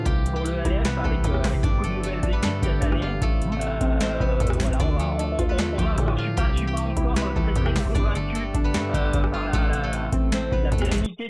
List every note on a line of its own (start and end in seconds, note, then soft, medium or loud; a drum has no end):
0.00 1.05 A3 medium
0.00 0.86 B3 medium
0.00 1.29 D4 medium
0.00 2.39 F4 medium
0.00 1.04 A4 medium
0.00 0.85 B4 medium
0.00 0.33 D5 loud
0.00 1.54 F5 medium
0.05 0.63 C2 loud
0.05 1.62 C3 medium
0.05 0.84 C3 medium
0.05 1.62 C4 medium
0.05 1.62 E4 medium
0.05 0.35 G4 loud
0.05 3.19 G4 medium
0.05 0.36 G5 medium
0.05 kick loud
0.05 closed hi-hat medium
0.26 1.03 E3 medium
0.26 closed hi-hat medium
0.36 1.24 G4 medium
0.36 1.25 G5 medium
0.46 closed hi-hat medium
0.65 1.03 C2 loud
0.65 1.64 E4 loud
0.65 kick loud
0.65 closed hi-hat medium
0.85 1.23 C3 medium
0.85 2.33 B3 medium
0.85 2.32 B4 medium
0.85 cross-stick medium
0.85 snare loud
0.85 closed hi-hat medium
1.04 1.24 C2 loud
1.04 1.64 E3 medium
1.04 1.84 A3 medium
1.04 1.84 A4 medium
1.04 kick medium
1.24 1.43 E2 loud
1.24 1.43 C3 medium
1.24 2.62 G4 medium
1.24 2.63 G5 medium
1.24 kick loud
1.24 closed hi-hat medium
1.34 cross-stick medium
1.44 1.64 C3 medium
1.44 1.63 C3 loud
1.44 kick loud
1.44 snare loud
1.44 open hi-hat medium
1.54 kick medium
1.63 2.21 G1 loud
1.63 2.41 G2 loud
1.63 3.20 G3 medium
1.63 4.44 D4 medium
1.63 3.20 A4 medium
1.63 3.48 D5 loud
1.63 3.20 D5 medium
1.63 kick loud
1.63 closed hi-hat medium
1.84 2.62 D3 medium
1.84 2.04 A3 medium
1.84 2.03 A4 medium
1.84 closed hi-hat medium
2.03 2.44 A3 medium
2.03 2.43 A4 medium
2.03 closed hi-hat medium
2.23 2.44 G1 loud
2.23 3.22 D4 loud
2.23 kick loud
2.23 closed hi-hat medium
2.33 4.07 B3 medium
2.33 4.07 B4 medium
2.43 2.81 G2 medium
2.43 2.62 G2 loud
2.43 3.23 A3 medium
2.43 3.22 A4 medium
2.43 cross-stick medium
2.43 snare loud
2.43 closed hi-hat medium
2.62 2.81 G1 loud
2.62 3.22 D3 medium
2.62 4.98 G4 medium
2.62 4.19 G5 medium
2.62 kick medium
2.62 closed hi-hat medium
2.82 3.20 G1 loud
2.82 3.00 G2 medium
2.82 kick loud
2.82 closed hi-hat medium
2.92 cross-stick medium
3.02 3.22 G2 medium
3.02 5.54 F4 medium
3.02 4.69 F5 medium
3.22 3.79 A1 loud
3.22 3.99 A2 medium
3.22 3.52 A3 medium
3.22 4.78 C4 medium
3.22 4.78 E4 medium
3.22 4.78 A4 medium
3.22 3.51 A4 loud
3.22 kick loud
3.22 closed hi-hat medium
3.41 4.19 C3 medium
3.41 closed hi-hat medium
3.52 4.40 A3 medium
3.52 4.40 A4 medium
3.61 closed hi-hat medium
3.81 4.19 A1 loud
3.81 4.80 C4 loud
3.81 kick loud
3.81 closed hi-hat medium
4.00 4.39 A2 medium
4.00 4.27 C4 medium
4.00 4.27 C5 medium
4.00 snare loud
4.00 closed hi-hat medium
4.20 4.39 A1 loud
4.20 4.80 C3 medium
4.20 5.49 B3 medium
4.20 5.49 B4 medium
4.20 kick medium
4.40 4.59 E2 loud
4.40 4.59 A2 medium
4.40 5.00 A3 medium
4.40 4.99 A4 medium
4.40 kick loud
4.40 closed hi-hat medium
4.47 cross-stick loud
4.47 closed hi-hat medium
4.53 closed hi-hat medium
4.60 4.79 A1 loud
4.60 4.80 A2 medium
4.60 kick loud
4.60 snare loud
4.60 closed hi-hat medium
4.60 open hi-hat medium
4.66 kick medium
4.66 closed hi-hat medium
4.73 closed hi-hat medium
4.80 5.36 D2 loud
4.80 6.36 D3 medium
4.80 5.57 D3 medium
4.80 6.36 D4 medium
4.80 7.61 D4 medium
4.80 6.36 F4 medium
4.80 6.36 A4 medium
4.80 6.65 D5 loud
4.80 kick loud
4.80 closed hi-hat medium
4.99 5.77 F3 medium
4.99 5.20 A3 medium
4.99 5.19 A4 medium
4.99 closed hi-hat medium
5.19 5.59 A3 medium
5.19 5.58 A4 medium
5.19 closed hi-hat medium
5.39 5.60 D2 loud
5.39 6.38 F4 loud
5.39 kick loud
5.39 closed hi-hat medium
5.49 7.17 B3 medium
5.49 7.17 B4 medium
5.58 5.70 E2 loud
5.58 5.97 D3 medium
5.58 7.36 A3 medium
5.58 7.35 A4 medium
5.58 cross-stick medium
5.58 snare loud
5.58 closed hi-hat medium
5.68 5.78 D2 loud
5.78 5.97 D2 loud
5.78 6.38 F3 medium
5.78 6.36 G4 medium
5.78 6.37 G5 medium
5.78 kick medium
5.78 closed hi-hat medium
5.98 6.36 A2 loud
5.98 6.17 D3 medium
5.98 kick loud
5.98 closed hi-hat medium
6.08 cross-stick medium
6.18 6.38 D3 medium
6.18 8.71 F4 medium
6.18 7.86 F5 medium
6.37 6.94 C2 loud
6.37 7.94 C3 medium
6.37 7.15 C3 loud
6.37 7.94 C4 medium
6.37 7.94 E4 medium
6.37 6.67 G4 loud
6.37 9.50 G4 medium
6.37 6.68 G5 medium
6.37 kick loud
6.37 closed hi-hat medium
6.57 7.35 E3 medium
6.57 closed hi-hat medium
6.67 7.56 G4 medium
6.67 7.57 G5 medium
6.77 closed hi-hat medium
6.97 7.35 C2 loud
6.97 7.95 E4 loud
6.97 kick loud
6.97 closed hi-hat medium
7.16 7.55 C3 medium
7.16 8.65 B3 medium
7.16 8.64 B4 medium
7.16 cross-stick medium
7.16 snare loud
7.16 closed hi-hat medium
7.36 7.55 C2 loud
7.36 7.95 E3 medium
7.36 8.16 A3 medium
7.36 8.15 A4 medium
7.36 kick loud
7.55 7.75 E2 loud
7.55 7.74 C3 medium
7.55 8.94 G4 medium
7.55 8.94 G5 medium
7.55 kick loud
7.55 closed hi-hat medium
7.66 cross-stick loud
7.76 7.95 C3 medium
7.76 7.95 C3 loud
7.76 kick loud
7.76 snare loud
7.76 open hi-hat medium
7.86 kick medium
7.95 8.52 G1 loud
7.95 8.73 G2 loud
7.95 9.52 G3 medium
7.95 10.75 D4 medium
7.95 9.52 A4 medium
7.95 9.79 D5 loud
7.95 9.52 D5 medium
7.95 kick loud
7.95 closed hi-hat medium
8.15 8.93 D3 medium
8.15 8.35 A3 medium
8.15 8.35 A4 medium
8.15 closed hi-hat medium
8.35 8.75 A3 medium
8.35 8.75 A4 medium
8.35 closed hi-hat medium
8.54 8.76 G1 loud
8.54 9.53 D4 loud
8.54 kick loud
8.54 closed hi-hat medium
8.64 10.39 B3 medium
8.64 10.39 B4 medium
8.74 9.13 G2 medium
8.74 8.93 G2 loud
8.74 9.54 A3 medium
8.74 9.53 A4 medium
8.74 cross-stick medium
8.74 snare loud
8.74 closed hi-hat medium
8.94 9.13 G1 loud
8.94 9.53 D3 medium
8.94 11.06 G4 medium
8.94 10.50 G5 medium
8.94 kick medium
8.94 closed hi-hat medium
9.13 9.52 G1 loud
9.13 9.32 G2 medium
9.13 kick loud
9.13 closed hi-hat medium
9.24 cross-stick medium
9.33 9.53 G2 medium
9.33 11.06 F4 medium
9.33 11.01 F5 medium
9.53 10.10 A1 loud
9.53 10.31 A2 medium
9.53 9.84 A3 medium
9.53 11.06 C4 medium
9.53 11.06 E4 medium
9.53 11.06 A4 medium
9.53 9.83 A4 loud
9.53 kick loud
9.53 closed hi-hat medium
9.73 10.50 C3 medium
9.73 closed hi-hat medium
9.83 10.72 A3 medium
9.83 10.71 A4 medium
9.93 closed hi-hat medium
10.12 10.50 A1 loud
10.12 11.06 C4 loud
10.12 kick loud
10.12 closed hi-hat medium
10.32 10.70 A2 medium
10.32 10.58 C4 medium
10.32 10.58 C5 medium
10.32 snare loud
10.32 closed hi-hat medium
10.52 10.71 A1 loud
10.52 11.06 C3 medium
10.52 11.06 B3 medium
10.52 11.06 B4 medium
10.52 kick medium
10.71 10.91 E2 loud
10.71 10.90 A2 medium
10.71 11.06 A3 medium
10.71 11.06 A4 medium
10.71 kick loud
10.71 closed hi-hat medium
10.78 cross-stick loud
10.78 closed hi-hat medium
10.85 closed hi-hat medium
10.91 11.06 A1 loud
10.91 11.06 A2 medium
10.91 kick loud
10.91 snare loud
10.91 closed hi-hat medium
10.91 open hi-hat medium
10.98 kick loud
10.98 closed hi-hat medium